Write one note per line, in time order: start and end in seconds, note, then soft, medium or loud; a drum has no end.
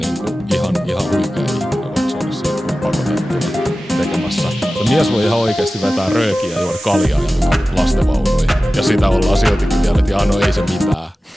0.00 0.15 C4 loud
0.00 open hi-hat medium
0.00 riser medium
0.00 high conga medium
0.00 shaker medium
0.15 0.29 G#3 medium
0.15 0.29 C4 medium
0.15 0.29 D#4 medium
0.15 0.29 F4 medium
0.15 0.29 G4 medium
0.15 closed hi-hat soft
0.15 shaker soft
0.27 0.39 D#4 medium
0.27 kick loud
0.27 closed hi-hat medium
0.27 mid tom medium
0.27 shaker medium
0.40 high conga loud
0.50 0.64 C5 medium
0.50 open hi-hat medium
0.50 mid tom medium
0.50 high conga medium
0.50 shaker medium
0.64 closed hi-hat soft
0.64 shaker soft
0.75 0.82 D#5 medium
0.75 kick loud
0.75 closed hi-hat medium
0.75 mid tom medium
0.75 shaker medium
0.88 0.95 C5 medium
0.88 shaker soft
0.99 1.58 G#3 medium
0.99 1.58 C4 medium
0.99 1.58 D#4 medium
0.99 1.58 F4 medium
0.99 1.58 G4 loud
0.99 open hi-hat medium
0.99 low conga medium
0.99 shaker medium
1.12 1.23 D#4 loud
1.12 closed hi-hat soft
1.12 high conga medium
1.12 shaker soft
1.24 kick loud
1.24 closed hi-hat medium
1.24 mid tom medium
1.24 shaker medium
1.37 1.43 F4 loud
1.37 mid tom medium
1.37 shaker soft
1.48 open hi-hat medium
1.48 shaker loud
1.61 2.06 G#3 medium
1.61 2.06 C4 medium
1.61 2.06 D#4 medium
1.61 2.06 F4 medium
1.61 2.06 G4 medium
1.61 1.71 F5 medium
1.61 closed hi-hat soft
1.61 shaker soft
1.72 1.79 G#4 medium
1.72 kick loud
1.72 closed hi-hat medium
1.72 mid tom medium
1.72 low conga loud
1.72 shaker medium
1.96 2.08 C4 loud
1.96 open hi-hat medium
1.96 high conga medium
1.96 shaker medium
2.09 2.30 G#3 medium
2.09 2.30 C4 medium
2.09 2.30 D#4 medium
2.09 2.30 F4 medium
2.09 2.30 G#4 medium
2.09 closed hi-hat soft
2.09 shaker soft
2.20 2.32 D#4 medium
2.20 kick loud
2.20 closed hi-hat medium
2.20 mid tom medium
2.20 high conga medium
2.20 shaker medium
2.33 3.51 G#3 medium
2.33 3.51 C4 medium
2.33 3.51 D#4 medium
2.33 3.51 F4 medium
2.33 3.51 G4 medium
2.44 2.57 C5 medium
2.44 open hi-hat medium
2.44 high conga medium
2.44 low conga loud
2.44 shaker loud
2.58 closed hi-hat soft
2.58 shaker soft
2.69 2.76 D#5 medium
2.69 kick loud
2.69 closed hi-hat medium
2.69 mid tom medium
2.69 low conga medium
2.69 shaker medium
2.82 2.88 C5 medium
2.82 high conga medium
2.82 shaker soft
2.93 open hi-hat medium
2.93 mid tom medium
2.93 low conga loud
2.93 shaker medium
3.06 3.17 D#4 loud
3.06 closed hi-hat soft
3.06 high conga loud
3.06 shaker soft
3.17 kick loud
3.17 closed hi-hat medium
3.17 mid tom medium
3.17 shaker medium
3.30 3.36 F4 loud
3.30 mid tom medium
3.30 shaker soft
3.41 open hi-hat medium
3.41 mid tom medium
3.41 shaker loud
3.54 3.68 G#3 medium
3.54 3.68 C4 medium
3.54 3.68 D#4 medium
3.54 3.68 F4 medium
3.54 3.68 G4 medium
3.54 3.65 F5 medium
3.54 closed hi-hat soft
3.54 shaker soft
3.65 3.73 G#4 medium
3.65 kick loud
3.65 closed hi-hat medium
3.65 mid tom medium
3.65 low conga loud
3.65 shaker medium
3.90 4.02 C4 loud
3.90 open hi-hat medium
3.90 mid tom medium
3.90 high conga medium
3.90 shaker loud
4.03 4.16 G#3 medium
4.03 4.16 C4 medium
4.03 4.16 D#4 medium
4.03 4.16 F4 medium
4.03 4.16 G4 medium
4.03 closed hi-hat soft
4.03 shaker soft
4.14 4.26 D#4 medium
4.14 kick loud
4.14 closed hi-hat medium
4.14 mid tom medium
4.14 shaker medium
4.27 high conga loud
4.38 4.51 C5 medium
4.38 open hi-hat medium
4.38 mid tom medium
4.38 high conga medium
4.38 shaker loud
4.51 closed hi-hat soft
4.51 shaker soft
4.62 4.70 D#5 medium
4.62 kick loud
4.62 closed hi-hat medium
4.62 mid tom medium
4.62 shaker medium
4.76 4.82 C5 medium
4.76 shaker soft
4.87 5.11 G#3 loud
4.87 5.11 C4 medium
4.87 5.11 D#4 medium
4.87 5.11 F4 medium
4.87 5.11 G4 loud
4.87 open hi-hat medium
4.87 mid tom medium
4.87 low conga medium
4.87 shaker loud
5.00 5.10 D#4 loud
5.00 closed hi-hat soft
5.00 high conga loud
5.00 shaker soft
5.24 5.30 F4 loud
5.48 5.58 F5 medium
5.59 5.66 G#4 medium
5.83 5.95 C4 loud
6.08 6.19 D#4 medium
6.32 6.44 C5 medium
6.56 6.63 D#5 medium
6.69 6.75 C5 medium
6.93 7.04 D#4 loud
7.05 7.74 F1 loud
7.05 kick loud
7.05 mid tom medium
7.05 shaker medium
7.18 7.24 F4 loud
7.18 shaker soft
7.29 open hi-hat loud
7.42 7.55 G#3 medium
7.42 7.55 C4 medium
7.42 7.55 D#4 medium
7.42 7.55 F4 medium
7.42 7.55 G4 medium
7.42 7.52 F5 medium
7.42 closed hi-hat medium
7.42 shaker medium
7.53 7.60 G#4 medium
7.53 kick loud
7.53 clap loud
7.53 low conga loud
7.53 shaker medium
7.66 closed hi-hat soft
7.66 shaker soft
7.77 8.71 D#1 loud
7.77 7.89 C4 loud
7.77 open hi-hat medium
7.77 high conga medium
7.90 8.03 G#3 medium
7.90 8.03 C4 medium
7.90 8.03 D#4 medium
7.90 8.03 F4 medium
7.90 8.03 G4 medium
7.90 closed hi-hat medium
7.90 shaker medium
8.01 8.13 D#4 medium
8.01 kick loud
8.01 shaker medium
8.14 closed hi-hat soft
8.14 high conga loud
8.14 shaker soft
8.26 8.38 C5 medium
8.26 open hi-hat loud
8.26 high conga medium
8.38 closed hi-hat medium
8.38 shaker medium
8.50 8.57 D#5 medium
8.50 kick loud
8.50 clap loud
8.50 mid tom medium
8.50 shaker medium
8.63 8.69 C5 medium
8.63 shaker soft
8.74 9.32 G#3 medium
8.74 9.32 C4 medium
8.74 9.32 D#4 medium
8.74 9.32 F4 medium
8.74 9.32 G4 loud
8.74 open hi-hat medium
8.74 low conga loud
8.87 8.98 D#4 loud
8.87 closed hi-hat medium
8.87 high conga loud
8.87 shaker medium
8.98 9.68 F1 loud
8.98 kick loud
8.98 mid tom medium
8.98 shaker medium
9.11 9.17 F4 loud
9.11 shaker soft
9.22 open hi-hat medium
9.35 9.81 G#3 medium
9.35 9.81 C4 medium
9.35 9.81 D#4 medium
9.35 9.81 F4 medium
9.35 9.81 G4 medium
9.35 9.45 F5 medium
9.35 closed hi-hat medium
9.35 shaker medium
9.46 9.54 G#4 medium
9.46 kick loud
9.46 clap loud
9.46 low conga loud
9.46 shaker medium
9.59 closed hi-hat soft
9.59 shaker soft
9.71 9.91 D#1 loud
9.71 9.82 C4 loud
9.71 open hi-hat medium
9.71 high conga medium
9.84 10.05 G#3 medium
9.84 10.05 C4 medium
9.84 10.05 D#4 medium
9.84 10.05 F4 medium
9.84 10.05 G#4 medium
9.84 closed hi-hat medium
9.84 shaker medium
9.95 10.06 C2 loud
9.95 10.07 D#4 medium
9.95 kick loud
9.95 high conga medium
9.95 shaker medium
10.08 10.94 G#3 medium
10.08 10.94 C4 medium
10.08 10.94 D#4 medium
10.08 10.94 F4 medium
10.08 10.94 G4 medium
10.08 closed hi-hat soft
10.08 shaker soft
10.19 10.30 F1 medium
10.19 10.31 C5 medium
10.19 open hi-hat medium
10.19 high conga medium
10.19 low conga loud
10.32 closed hi-hat medium
10.32 shaker medium
10.43 10.50 D#5 medium
10.43 kick loud
10.43 clap loud
10.43 low conga medium
10.43 shaker medium
10.56 10.62 C5 medium
10.56 high conga medium
10.56 shaker soft
10.67 open hi-hat medium
10.67 low conga medium
10.80 10.91 D#4 loud
10.80 closed hi-hat medium
10.80 high conga loud
10.80 shaker medium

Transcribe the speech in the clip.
niinku ihan, mm. ihan huikea ihminen, vaikka se olisi siinä kuin pakotettuna tekemässä. Ja mies voi ihan oikeasti vetää röökiä ja juoda kaljaa ja lykät lastenvaunui. Ja sitä ollaan siltikin vielä, että jaa, no ei se mitään.